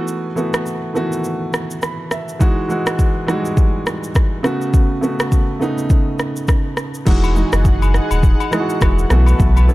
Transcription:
0.00 0.26 E3 medium
0.00 0.27 A3 medium
0.00 0.27 B3 medium
0.00 0.28 F#4 loud
0.08 shaker medium
0.35 0.75 E3 medium
0.35 0.75 A3 medium
0.35 0.76 B3 medium
0.35 0.76 F#4 medium
0.35 shaker medium
0.54 cross-stick loud
0.54 shaker medium
0.66 shaker medium
0.94 1.02 D#3 medium
0.94 1.72 A3 medium
0.94 1.72 B3 medium
0.94 1.73 F#4 loud
0.94 shaker soft
1.00 1.75 E3 medium
1.12 shaker medium
1.24 shaker medium
1.53 cross-stick loud
1.53 shaker medium
1.71 shaker medium
1.82 2.09 B5 medium
1.82 cross-stick medium
1.82 shaker medium
2.11 2.39 E5 medium
2.11 cross-stick medium
2.11 shaker medium
2.28 shaker medium
2.39 2.60 E3 medium
2.39 2.61 G#3 medium
2.39 2.61 D#4 medium
2.39 2.62 F#4 loud
2.39 kick loud
2.39 shaker medium
2.68 3.08 E3 medium
2.68 3.08 G#3 medium
2.68 3.09 D#4 medium
2.68 3.09 F#4 medium
2.68 shaker medium
2.86 cross-stick loud
2.86 shaker medium
2.99 kick medium
2.99 shaker medium
3.27 4.04 E3 medium
3.27 3.35 G3 medium
3.27 4.05 D#4 medium
3.27 4.06 F#4 loud
3.27 cross-stick medium
3.27 shaker soft
3.34 4.08 G#3 medium
3.45 shaker medium
3.57 kick loud
3.57 shaker medium
3.86 cross-stick loud
3.86 shaker medium
4.04 shaker medium
4.15 kick medium
4.15 cross-stick medium
4.15 shaker medium
4.43 4.92 C#3 medium
4.43 4.93 A3 medium
4.43 4.93 B3 medium
4.43 4.94 F#4 loud
4.43 cross-stick medium
4.43 shaker medium
4.61 shaker medium
4.74 kick loud
4.74 shaker medium
5.01 5.41 C#3 medium
5.01 5.41 A3 medium
5.01 5.42 B3 medium
5.01 5.42 F#4 medium
5.01 shaker medium
5.20 cross-stick loud
5.20 shaker medium
5.32 kick medium
5.32 shaker medium
5.60 6.38 C#3 medium
5.60 6.38 A3 medium
5.60 6.38 B3 medium
5.60 6.39 D#4 loud
5.60 shaker soft
5.78 shaker medium
5.90 kick loud
5.90 shaker medium
6.19 cross-stick medium
6.19 shaker medium
6.36 shaker medium
6.48 kick medium
6.48 cross-stick medium
6.48 shaker medium
6.77 cross-stick medium
6.77 shaker medium
6.94 shaker medium
7.05 7.44 E1 loud
7.05 7.26 E3 medium
7.05 7.27 G#3 medium
7.05 9.09 D#4 medium
7.05 7.27 D#4 medium
7.05 7.28 F#4 medium
7.05 9.09 G#4 medium
7.05 9.09 F#5 medium
7.05 kick loud
7.05 crash loud
7.05 shaker medium
7.24 high agogo medium
7.24 shaker soft
7.34 8.12 E3 medium
7.34 8.13 G#3 medium
7.34 8.13 D#4 medium
7.34 8.14 F#4 medium
7.34 shaker medium
7.52 8.00 F#1 medium
7.52 cross-stick loud
7.52 shaker medium
7.65 kick medium
7.65 shaker medium
7.82 high agogo medium
7.82 shaker medium
7.94 cross-stick medium
7.94 shaker soft
8.11 8.34 D#1 medium
8.11 high agogo medium
8.11 shaker medium
8.23 kick loud
8.23 shaker medium
8.40 high agogo medium
8.40 shaker soft
8.51 9.08 E3 medium
8.51 9.09 G#3 medium
8.51 9.09 D#4 medium
8.51 8.60 E4 medium
8.51 cross-stick loud
8.51 shaker medium
8.60 9.10 F#4 medium
8.70 shaker medium
8.81 9.05 E1 medium
8.81 kick medium
8.81 cross-stick loud
8.81 high agogo medium
8.81 shaker medium
8.99 shaker medium
9.09 9.34 B1 loud
9.09 9.58 E3 medium
9.09 9.59 A3 medium
9.09 9.59 B3 medium
9.09 9.74 E4 medium
9.09 9.60 F#4 loud
9.09 9.74 B4 medium
9.09 9.74 A5 medium
9.09 cross-stick loud
9.09 shaker medium
9.26 high agogo medium
9.26 shaker medium
9.40 9.74 B1 loud
9.40 kick loud
9.40 shaker medium
9.57 high agogo medium
9.57 shaker soft
9.68 9.74 E3 medium
9.68 9.74 A3 medium
9.68 9.74 B3 medium
9.68 9.74 C#4 medium
9.68 shaker medium

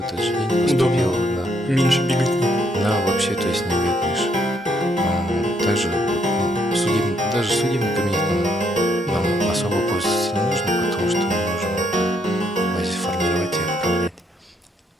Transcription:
0.00 0.46 E3 medium
0.17 0.37 A#2 medium
0.17 0.33 G#4 medium
0.34 0.49 G4 medium
0.50 0.70 G#2 medium
0.50 1.74 F3 medium
0.50 0.96 F4 medium
0.82 1.02 C3 medium
0.98 1.13 D#4 medium
1.13 1.33 A#2 medium
1.13 1.76 F4 medium
1.45 1.65 G#2 medium
1.77 1.98 C#3 medium
1.77 2.40 F3 medium
1.77 1.97 C#4 medium
1.77 1.84 F5 medium
1.85 1.92 G5 soft
1.92 2.41 F5 medium
2.10 2.30 C3 medium
2.10 2.26 D#4 medium
2.26 2.41 F4 medium
2.42 2.62 A#2 medium
2.42 2.58 G3 medium
2.42 2.89 G4 medium
2.42 3.04 D#5 medium
2.58 2.74 G#3 medium
2.75 2.94 G#2 medium
2.75 2.90 A#3 medium
2.91 3.06 C4 medium
2.91 3.06 G#4 medium
3.07 3.26 G2 medium
3.07 3.68 A#3 medium
3.07 3.53 A#4 medium
3.07 3.26 C#5 medium
3.38 3.58 G#2 medium
3.38 3.58 C5 medium
3.54 3.69 G#4 medium
3.70 3.90 A#2 medium
3.70 3.85 C#4 medium
3.70 4.16 G4 medium
3.70 4.32 A#4 medium
3.86 4.01 C4 medium
4.02 4.22 C3 medium
4.02 4.17 A#3 medium
4.18 4.33 G#3 medium
4.18 4.33 F4 medium
4.34 4.53 C3 medium
4.34 4.53 G3 medium
4.34 4.53 E4 medium
4.34 5.57 G5 medium
4.65 4.85 C#3 medium
4.65 4.81 E3 medium
4.65 4.85 G4 medium
4.81 4.96 F3 medium
4.97 5.17 C3 medium
4.97 5.43 G3 medium
4.97 5.59 E4 medium
5.28 5.48 A#2 medium
5.43 5.59 G#3 medium
5.59 5.80 G#2 medium
5.59 6.06 A#3 medium
5.59 5.76 F4 medium
5.59 6.83 F5 medium
5.76 5.92 G#4 medium
5.92 6.12 A#2 medium
5.92 6.08 G4 medium
6.08 6.23 G#3 medium
6.08 6.23 F4 medium
6.23 6.43 C3 medium
6.23 6.70 G3 medium
6.23 6.39 D#4 medium
6.40 6.55 F4 medium
6.56 6.75 A#2 medium
6.56 6.71 G4 medium
6.71 6.87 F3 medium
6.71 6.87 G#4 medium
6.87 7.07 C#3 medium
6.87 7.49 G#3 medium
6.87 7.07 F4 medium
6.87 7.07 C#5 medium
7.18 7.38 C3 medium
7.18 7.34 G4 medium
7.18 7.38 D#5 medium
7.34 7.50 G#4 medium
7.50 7.69 A#2 medium
7.50 8.11 C#3 medium
7.50 7.96 A#4 medium
7.50 7.69 F5 medium
7.81 8.01 G#2 medium
7.81 8.01 G5 medium
7.97 8.13 C5 medium
8.13 8.74 G2 medium
8.13 8.29 D#3 medium
8.13 8.59 C#5 medium
8.13 8.33 F5 medium
8.29 8.45 F3 medium
8.45 8.60 G3 medium
8.45 8.64 D#5 medium
8.61 8.76 G#3 medium
8.61 8.76 C5 medium
8.76 8.96 F2 medium
8.76 8.96 A#3 medium
8.76 9.23 A#4 medium
8.76 9.38 C#5 medium
9.08 9.28 G2 medium
9.08 9.24 G3 medium
9.24 9.39 F3 medium
9.24 9.39 G#4 medium
9.40 9.60 G#2 medium
9.40 10.01 G#3 medium
9.40 10.01 D#4 medium
9.40 9.60 D#5 medium
9.71 9.91 A#2 medium
9.71 9.87 C5 medium
9.88 10.03 C#5 medium
10.04 10.23 G#2 medium
10.04 10.65 C4 medium
10.04 10.24 F4 medium
10.04 10.50 D#5 medium
10.36 10.55 G2 medium
10.36 10.51 G4 medium
10.52 10.67 G#4 medium
10.52 10.66 F5 medium
10.67 10.87 F2 medium
10.67 10.82 A#3 medium
10.67 11.29 A#4 medium
10.67 11.13 G5 medium
10.83 10.98 G#3 medium
10.99 11.18 A#2 medium
10.99 11.14 F3 medium
11.15 11.30 G3 medium
11.15 11.30 F5 medium
11.30 11.50 G#2 medium
11.30 11.91 G#3 medium
11.30 11.46 C5 medium
11.30 11.76 D#5 medium
11.47 11.62 C#5 medium
11.62 11.82 G2 medium
11.62 11.77 C5 medium
11.78 11.93 A#4 medium
11.78 11.93 C#5 medium
11.93 12.13 F#2 medium
11.93 12.12 A#3 medium
11.93 13.16 F#4 medium
11.93 12.54 D#5 medium
12.24 12.44 G#2 medium
12.24 12.40 F#3 medium
12.41 12.56 G#3 medium
12.56 13.17 F#2 medium
12.56 13.02 A#3 medium
12.56 13.18 C#5 medium
13.04 13.19 C4 medium
13.20 13.40 F2 medium
13.20 13.66 C#4 medium
13.20 13.40 G#4 medium
13.20 13.35 F5 medium
13.36 13.51 D#5 medium
13.52 13.72 D#2 medium
13.52 13.72 A#4 medium
13.52 13.67 C#5 medium
13.68 13.83 C4 medium
13.68 13.83 F#5 medium
13.83 14.03 F2 medium
13.83 14.07 A#3 medium
13.83 14.07 C#5 medium
13.83 14.03 F5 medium

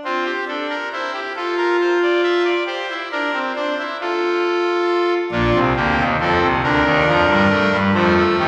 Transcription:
0.04 0.31 C4 medium
0.04 0.23 F4 medium
0.25 0.44 G4 medium
0.48 0.75 D4 medium
0.48 0.67 A4 medium
0.70 0.89 A#4 medium
0.93 1.20 E4 medium
0.93 1.11 C5 medium
1.13 1.32 G4 medium
1.36 2.49 F4 medium
1.36 1.55 A4 medium
1.58 1.76 A#4 medium
1.81 1.99 C5 medium
2.03 2.21 D5 medium
2.23 2.42 E5 medium
2.45 2.64 D5 medium
2.66 2.86 G4 medium
2.66 2.94 C5 medium
2.90 3.08 E4 medium
3.12 3.31 D4 medium
3.12 3.39 A#4 medium
3.33 3.52 C4 medium
3.55 3.74 D4 medium
3.55 3.83 C5 medium
3.79 3.97 E4 medium
4.01 5.13 F4 medium
4.01 5.14 A4 medium
5.31 5.51 A#1 medium
5.31 5.50 A#2 medium
5.31 5.58 D4 medium
5.31 5.59 F4 medium
5.54 5.73 C2 medium
5.54 5.73 C3 medium
5.76 5.95 D2 medium
5.76 5.95 D3 medium
5.76 6.03 A#3 medium
5.76 6.03 G4 medium
5.97 6.16 D#2 medium
5.97 6.16 D#3 medium
6.20 6.38 F2 medium
6.20 6.38 F3 medium
6.20 6.47 C4 medium
6.20 6.47 A4 medium
6.42 6.60 C2 medium
6.42 6.60 C3 medium
6.63 6.82 D2 medium
6.63 6.82 D3 medium
6.63 7.77 D4 medium
6.63 7.77 A#4 medium
6.85 7.04 D#2 medium
6.85 7.04 D#3 medium
7.07 7.26 F2 medium
7.07 7.26 F3 medium
7.29 7.48 G2 medium
7.29 7.48 G3 medium
7.50 7.69 A3 medium
7.72 7.92 G2 medium
7.72 7.91 G3 medium
7.94 8.22 F2 medium
7.94 8.22 F3 loud
7.94 8.48 A3 medium
7.94 8.14 C5 medium
8.17 8.36 A4 medium
8.39 8.48 D#2 medium
8.39 8.48 D#3 medium
8.39 8.48 G4 medium

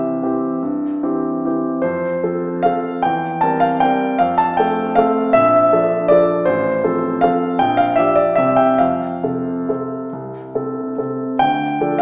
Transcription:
0.00 0.25 C2 soft
0.00 0.19 E3 soft
0.00 0.19 C4 soft
0.00 0.19 G4 soft
0.00 1.64 E5 medium
0.23 0.60 E3 soft
0.23 0.60 C4 soft
0.23 0.60 G4 soft
0.63 1.02 G2 soft
1.03 1.40 E3 soft
1.03 1.41 C4 soft
1.03 1.41 G4 soft
1.45 1.81 E3 soft
1.45 1.81 C4 soft
1.45 1.81 G4 soft
1.82 2.23 F2 soft
1.82 2.63 C5 medium
2.23 2.60 F3 soft
2.23 2.60 C4 soft
2.23 2.60 A4 soft
2.63 3.01 F3 soft
2.63 3.01 C4 soft
2.63 3.01 A4 soft
2.63 3.04 F5 medium
3.02 3.42 E2 soft
3.02 3.42 G5 medium
3.41 3.79 G3 soft
3.41 3.79 C4 soft
3.41 3.79 A#4 soft
3.41 3.62 A5 medium
3.60 3.81 F5 medium
3.80 4.17 G3 soft
3.80 4.17 C4 soft
3.80 4.17 A#4 soft
3.80 4.20 G5 medium
4.19 4.57 F2 soft
4.19 4.39 F5 medium
4.38 4.58 A5 medium
4.57 4.93 A3 soft
4.57 4.94 C4 soft
4.57 4.94 A4 soft
4.57 4.96 G5 medium
4.95 5.31 A3 soft
4.95 5.32 C4 soft
4.95 5.32 A4 soft
4.95 5.34 F5 medium
5.33 5.71 A#1 soft
5.33 6.10 E5 medium
5.73 6.07 F3 soft
5.73 6.07 D4 soft
5.73 6.07 A4 soft
6.08 6.44 F3 soft
6.08 6.45 D4 soft
6.08 6.45 A4 soft
6.08 6.47 D5 medium
6.45 6.83 A1 soft
6.45 7.22 C5 medium
6.83 7.19 F3 soft
6.83 7.19 C4 soft
6.83 7.19 A4 soft
7.21 7.57 F3 soft
7.21 7.57 C4 soft
7.21 7.57 A4 soft
7.21 7.60 F5 medium
7.59 7.97 A#1 soft
7.59 7.78 G5 medium
7.77 7.97 F5 medium
7.96 8.34 F3 soft
7.96 8.34 D4 soft
7.96 8.34 G4 soft
7.96 8.16 E5 medium
8.15 8.37 D5 medium
8.35 8.79 C2 soft
8.35 8.76 C3 soft
8.35 8.76 C4 soft
8.35 8.77 G4 soft
8.35 8.58 E5 medium
8.56 8.79 G5 medium
8.78 9.22 F2 soft
8.78 10.98 F5 medium
9.23 9.64 C3 soft
9.23 9.65 C4 soft
9.23 9.65 A4 soft
9.69 10.09 C3 soft
9.69 10.09 C4 soft
9.69 10.09 A4 soft
10.13 10.54 C2 soft
10.55 10.94 C3 soft
10.55 10.94 C4 soft
10.55 10.94 A4 soft
10.98 11.37 C3 soft
10.98 11.37 C4 soft
10.98 11.37 A4 soft
11.39 11.80 D2 soft
11.39 12.01 G5 medium
11.80 12.01 F3 soft
11.80 12.01 D4 soft
11.80 12.01 A4 soft

